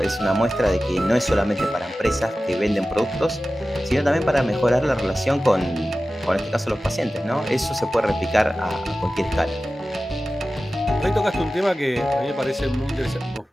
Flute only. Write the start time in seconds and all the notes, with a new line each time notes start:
0.04 F#6
0.19 E6
0.50 D#6
0.66 C#6
0.82 B5
0.97 E6
1.29 E6
1.59 E6
2.05 E6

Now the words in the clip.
es una muestra de que no es solamente para empresas que venden productos, sino también para mejorar la relación con, con este caso los pacientes, ¿no? Eso se puede replicar a, cualquier escala. Ahora ahí tocaste un tema que a mí me parece muy interesante,